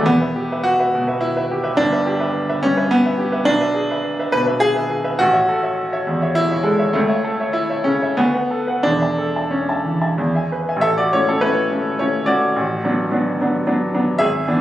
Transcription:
0.01 0.18 E2 medium
0.05 0.20 E1 medium
0.05 0.65 B3 loud
0.22 0.34 B4 medium
0.22 0.35 E5 medium
0.36 0.59 G4 medium
0.52 0.78 B4 medium
0.52 0.78 E5 medium
0.63 1.21 F#4 loud
0.80 0.93 B4 medium
0.80 0.93 E5 medium
0.95 1.17 B2 medium
1.08 1.33 B4 medium
1.08 1.33 E5 medium
1.21 1.77 E4 loud
1.37 1.49 B4 medium
1.37 1.49 E5 medium
1.51 1.73 G4 medium
1.64 1.76 B4 medium
1.64 1.76 E5 medium
1.77 1.91 G1 medium
1.77 2.63 D4 loud
1.92 2.05 B4 medium
1.92 2.05 E5 medium
2.07 2.30 G4 medium
2.20 2.46 B4 medium
2.20 2.47 E5 medium
2.49 2.62 B4 medium
2.49 2.62 E5 medium
2.63 2.86 G2 medium
2.63 2.91 C#4 loud
2.77 3.03 B4 medium
2.77 3.03 E5 medium
2.91 3.19 B3 loud
3.05 3.18 B4 medium
3.05 3.19 E5 medium
3.18 3.41 G4 medium
3.32 3.45 B4 medium
3.32 3.46 E5 medium
3.45 3.60 B1 medium
3.45 4.32 D4 loud
3.61 3.74 B4 medium
3.61 3.74 E5 medium
3.74 3.98 G#4 medium
3.91 4.16 B4 medium
3.91 4.17 E5 medium
4.19 4.31 B4 medium
4.19 4.33 E5 medium
4.32 4.57 B2 medium
4.32 4.45 B4 loud
4.47 4.74 B4 medium
4.47 4.74 E5 medium
4.60 4.89 G#4 loud
4.76 4.90 B4 medium
4.76 4.90 E5 medium
4.90 5.15 G#4 medium
5.04 5.19 B4 medium
5.04 5.19 E5 medium
5.19 5.35 A1 medium
5.19 6.36 F#4 loud
5.33 5.47 C#5 medium
5.33 5.47 E5 medium
5.49 5.73 A4 medium
5.63 5.90 C#5 medium
5.63 5.90 E5 medium
5.93 6.06 C#5 medium
5.93 6.06 E5 medium
6.07 6.31 E2 medium
6.22 6.49 C#5 medium
6.22 6.49 E5 medium
6.35 6.66 E4 loud
6.51 6.65 C#5 medium
6.51 6.65 E5 medium
6.63 6.94 G#3 medium
6.63 6.89 A4 medium
6.79 6.93 C#5 medium
6.79 6.93 E5 medium
6.93 7.09 C#2 medium
6.93 7.55 A3 medium
7.09 7.23 C#5 medium
7.09 7.23 E5 medium
7.24 7.49 A4 medium
7.40 7.68 C#5 medium
7.40 7.68 E5 medium
7.53 7.86 E4 medium
7.70 7.84 C#5 soft
7.70 7.85 E5 medium
7.84 8.11 C#3 soft
7.84 8.17 C#4 medium
8.02 8.17 C#5 soft
8.02 8.17 E5 medium
8.17 8.34 D2 medium
8.17 8.84 B3 medium
8.34 8.49 B4 soft
8.34 8.49 F#5 medium
8.51 8.78 A4 medium
8.67 8.83 B4 soft
8.67 8.83 F#5 medium
8.83 9.01 E1 medium
8.83 9.01 E2 medium
8.83 9.52 D4 loud
9.01 9.17 E5 soft
9.01 9.18 A5 soft
9.18 9.46 A4 medium
9.36 9.66 E5 soft
9.36 9.66 A5 soft
9.51 10.50 C#4 medium
9.69 9.84 E5 soft
9.69 9.84 A5 soft
9.84 10.11 E3 soft
10.01 10.16 E5 soft
10.01 10.16 A5 soft
10.18 10.34 E2 medium
10.35 10.50 E5 soft
10.35 10.50 G#5 soft
10.52 10.77 B4 soft
10.69 10.80 E5 soft
10.69 10.82 G#5 soft
10.76 11.08 A1 medium
10.81 10.96 A4 medium
10.81 10.97 E5 loud
10.98 11.12 F#4 medium
10.98 11.12 D5 medium
11.13 11.39 A3 soft
11.13 11.28 C#4 medium
11.13 11.27 E4 medium
11.13 11.27 C#5 medium
11.29 11.42 C#4 medium
11.29 11.42 A4 medium
11.41 11.68 A3 medium
11.41 11.69 C#4 medium
11.41 11.96 E4 medium
11.41 11.99 B4 loud
11.72 11.97 A3 soft
11.72 11.97 C#4 medium
11.99 12.25 A3 soft
11.99 12.25 C#4 medium
11.99 12.26 E4 medium
11.99 12.27 C#5 medium
12.26 12.52 A3 soft
12.26 12.52 C#4 soft
12.26 14.16 F#4 medium
12.26 14.19 D5 medium
12.56 12.83 A1 medium
12.84 13.09 F#3 soft
12.84 13.10 B3 medium
12.84 13.10 D4 medium
13.11 13.37 F#3 medium
13.11 13.37 B3 soft
13.11 13.37 D4 medium
13.40 13.64 F#3 soft
13.40 13.65 B3 medium
13.40 13.65 D4 medium
13.67 13.91 F#3 medium
13.67 13.90 B3 medium
13.67 13.91 D4 medium
13.94 14.18 F#3 medium
13.94 14.18 B3 medium
13.94 14.18 D4 medium
14.19 14.46 G#1 medium
14.19 14.61 G#4 medium
14.19 14.61 E5 loud
14.47 14.61 E3 medium
14.47 14.61 B3 medium
14.47 14.61 D4 medium

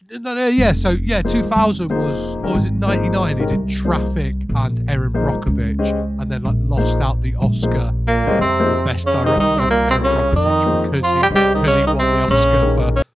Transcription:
0.58 1.40 F1 medium
1.25 1.43 F3 medium
1.25 1.43 A#3 soft
1.25 1.43 D#4 soft
1.25 1.43 G#4 soft
1.25 1.43 C5 medium
1.44 muted upright bass stroke soft
1.56 2.38 F1 medium
1.90 2.39 F3 medium
1.90 2.39 A#3 soft
1.90 2.39 D#4 soft
1.90 2.39 G#4 soft
1.90 2.39 C5 medium
2.42 2.53 D#3 medium
2.42 2.54 G#3 soft
2.42 2.54 C#4 soft
2.42 2.54 G4 medium
2.42 2.54 A#4 medium
2.42 muted upright bass stroke soft
2.55 3.48 G#1 medium
2.87 3.36 F3 soft
2.87 3.36 A#3 soft
2.87 3.36 D#4 soft
2.87 3.36 G#4 soft
2.87 3.36 C5 medium
3.39 3.50 D#3 soft
3.39 3.51 G#3 soft
3.39 3.51 C#4 soft
3.39 3.51 G4 soft
3.39 3.51 A#4 medium
3.51 4.45 C2 medium
3.85 4.03 F3 soft
3.85 4.03 A#3 soft
3.85 4.03 D#4 soft
3.85 4.03 G#4 soft
3.85 4.03 C5 soft
4.49 5.31 A#1 medium
5.14 5.33 F3 medium
5.14 5.33 A#3 soft
5.14 5.33 D#4 soft
5.14 5.33 G#4 medium
5.14 5.33 C5 medium
5.35 muted upright bass stroke soft
5.47 6.40 C#2 medium
5.79 5.98 G#3 medium
5.79 5.98 C#4 soft
5.79 5.98 G4 medium
5.79 5.98 C5 soft
5.79 5.98 D#5 medium
6.45 7.38 A#1 medium
6.77 6.96 F3 medium
6.77 6.96 A#3 soft
6.77 6.96 D#4 soft
6.77 6.96 G#4 soft
6.77 6.96 C5 medium
7.42 8.23 A#1 medium
7.62 7.73 F3 soft
7.62 7.73 A#3 soft
7.62 7.73 D#4 soft
7.62 7.73 G#4 soft
7.62 7.74 C5 medium
8.06 8.37 A#2 medium
8.06 8.37 A#3 medium
8.27 8.38 C2 medium
8.27 8.38 G#3 medium
8.27 8.38 C#4 medium
8.27 8.38 G4 medium
8.27 8.38 C5 medium
8.27 8.38 D#5 medium
8.39 9.33 F2 medium
8.39 8.89 C3 medium
8.39 8.90 C4 medium
8.59 8.70 F3 medium
8.59 8.70 A#3 medium
8.59 8.71 D#4 medium
8.59 8.71 G#4 medium
8.59 8.71 C5 medium
9.04 9.23 C#3 medium
9.04 9.25 C#4 medium
9.24 9.37 D#3 medium
9.24 9.35 G#3 medium
9.24 9.35 C#4 soft
9.24 9.37 D#4 medium
9.24 9.35 G4 medium
9.24 9.35 C5 medium
9.24 9.35 D#5 medium
9.36 10.30 C2 medium
9.36 9.60 D#3 medium
9.36 9.60 D#4 medium
9.59 9.68 C3 medium
9.59 9.70 C4 medium
9.69 9.88 A#2 medium
9.69 9.89 A#3 medium
9.90 9.95 C3 medium
9.90 9.96 C4 medium
10.01 10.33 C#3 medium
10.01 10.20 G3 soft
10.01 10.20 C4 soft
10.01 10.33 C#4 medium
10.01 10.20 F4 soft
10.01 10.20 A#4 soft
10.01 10.20 C#5 medium
10.32 11.27 F2 medium
10.32 10.85 D#3 medium
10.32 10.84 D#4 medium
10.66 10.85 F3 soft
10.66 10.85 A#3 soft
10.66 10.85 D#4 soft
10.66 10.85 G#4 soft
10.66 10.85 C5 medium
11.01 11.19 F3 medium
11.01 11.21 F4 medium
11.22 11.27 G3 medium
11.22 11.28 G4 medium
11.31 12.24 C2 medium
11.31 11.52 G3 medium
11.31 12.22 G#3 soft
11.31 12.22 C#4 soft
11.31 12.22 G4 soft
11.31 12.22 C5 soft
11.31 12.22 D#5 medium
11.36 11.53 G4 medium
11.54 11.64 D#3 medium
11.54 11.65 D#4 medium
11.66 11.84 C#3 medium
11.66 11.85 C#4 medium
11.87 11.92 D#3 medium
11.87 11.92 D#4 medium
11.99 12.28 C3 medium
11.99 12.28 C4 medium
12.28 13.02 A#1 medium
12.28 12.79 C#3 medium
12.28 12.79 C#4 medium
12.61 13.02 D#3 soft
12.61 13.02 G#3 soft
12.61 13.02 C#4 soft
12.61 13.02 G4 soft
12.61 13.02 A#4 soft
12.96 13.02 C#3 medium
12.96 13.02 C#4 medium

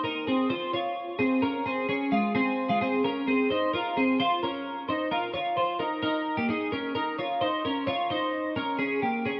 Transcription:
0.04 0.28 D#4 medium
0.04 0.27 A#4 medium
0.27 0.51 C4 medium
0.27 0.50 G#4 medium
0.50 0.73 F4 medium
0.50 0.73 C5 medium
0.73 1.17 F4 medium
0.73 1.17 C#5 medium
1.19 1.43 C4 soft
1.19 1.42 G#4 medium
1.42 1.66 C#4 medium
1.42 1.66 A#4 medium
1.66 1.89 C4 medium
1.66 1.87 G#4 medium
1.89 2.12 C#4 medium
1.89 2.11 G#4 medium
2.12 2.35 G#3 medium
2.12 2.34 F4 medium
2.35 2.68 C4 medium
2.35 2.67 G#4 medium
2.69 2.81 G#3 medium
2.69 2.81 F4 medium
2.81 3.05 C4 medium
2.81 3.04 G#4 medium
3.04 3.28 C#4 medium
3.04 3.27 A#4 medium
3.27 3.51 C4 medium
3.27 3.50 G#4 medium
3.50 3.74 D#4 medium
3.50 3.73 C5 medium
3.73 3.97 F4 medium
3.73 3.96 A#4 medium
3.97 4.20 C4 medium
3.97 4.20 G#4 medium
4.20 4.43 F4 medium
4.20 4.43 C5 loud
4.43 4.86 C#4 medium
4.43 4.86 A#4 medium
4.89 5.12 D#4 medium
4.89 5.11 C5 medium
5.11 5.34 F4 medium
5.11 5.33 A#4 medium
5.34 5.56 F4 medium
5.34 5.56 C#5 medium
5.57 5.80 F4 medium
5.57 5.79 C5 medium
5.79 6.02 D#4 medium
5.79 6.01 A#4 medium
6.03 6.36 D#4 medium
6.03 6.35 A#4 loud
6.37 6.50 A#3 medium
6.37 6.48 G4 medium
6.49 6.73 D#4 medium
6.49 6.72 G#4 medium
6.72 6.96 C#4 medium
6.72 6.94 A#4 medium
6.95 7.19 D#4 medium
6.95 7.18 A#4 medium
7.19 7.42 F4 medium
7.19 7.41 C#5 medium
7.41 7.65 D#4 medium
7.41 7.64 C5 medium
7.65 7.88 C#4 medium
7.65 7.87 A#4 medium
7.87 8.11 F4 medium
7.87 8.10 C#5 loud
8.10 8.54 D#4 medium
8.10 8.53 C5 medium
8.56 8.78 C#4 medium
8.56 8.79 A#4 medium
8.79 9.02 C#4 medium
8.79 9.02 G#4 medium
9.02 9.26 A#3 medium
9.02 9.25 G4 medium
9.26 9.40 C#4 medium
9.26 9.40 G#4 medium

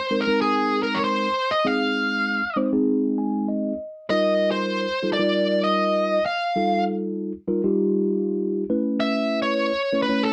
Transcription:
0.00 0.23 C5 medium
0.11 0.24 G#3 medium
0.11 0.24 C4 medium
0.11 0.24 D#4 medium
0.11 0.25 A#4 medium
0.21 0.41 A#4 medium
0.27 1.27 G#3 medium
0.27 1.27 C4 medium
0.27 1.27 D#4 medium
0.27 1.27 A#4 medium
0.41 0.83 G#4 medium
0.83 0.97 A#4 medium
0.95 1.02 C#5 medium
1.04 1.52 C5 medium
1.51 1.67 D#5 medium
1.65 2.41 G#3 medium
1.65 2.41 C4 medium
1.65 2.41 D#4 medium
1.65 2.41 G#4 medium
1.65 2.58 F5 medium
2.56 2.70 G#3 medium
2.56 2.70 C4 medium
2.56 2.70 D#4 medium
2.56 2.70 C5 medium
2.72 3.72 G#3 medium
2.72 3.72 C4 medium
2.72 3.72 D#4 medium
2.72 3.72 G#4 medium
3.18 3.47 G#5 medium
3.48 4.06 D#5 medium
4.10 4.86 G3 medium
4.10 4.86 D#4 medium
4.10 4.86 F4 medium
4.10 4.86 A#4 medium
4.10 4.48 D#5 medium
4.51 5.09 C5 medium
5.02 5.16 G3 medium
5.02 5.16 D#4 medium
5.02 5.16 F4 medium
5.02 5.16 A4 medium
5.13 5.66 D5 medium
5.19 6.18 G3 medium
5.19 6.18 D#4 medium
5.19 6.18 F4 medium
5.19 6.18 A#4 medium
5.64 6.25 D#5 medium
6.26 6.83 F5 medium
6.56 7.31 G3 medium
6.56 7.32 D#4 medium
6.56 7.32 F4 medium
6.56 7.32 A4 medium
7.48 7.61 G3 medium
7.48 7.61 D#4 medium
7.48 7.61 F4 medium
7.48 7.61 A#4 medium
7.64 8.63 G3 medium
7.64 8.63 D#4 medium
7.64 8.63 F4 medium
7.64 8.63 G4 medium
8.70 9.70 A3 medium
8.70 9.70 C#4 medium
8.70 9.70 E4 medium
8.70 9.70 B4 medium
9.00 9.38 E5 medium
9.42 10.02 C#5 medium
9.92 10.06 A3 medium
9.92 10.06 C#4 medium
9.92 10.06 E4 medium
9.92 10.06 B4 medium
10.02 10.24 B4 medium
10.09 10.32 A3 medium
10.09 10.32 C#4 medium
10.09 10.32 E4 medium
10.09 10.32 C#5 medium
10.23 10.32 A4 medium

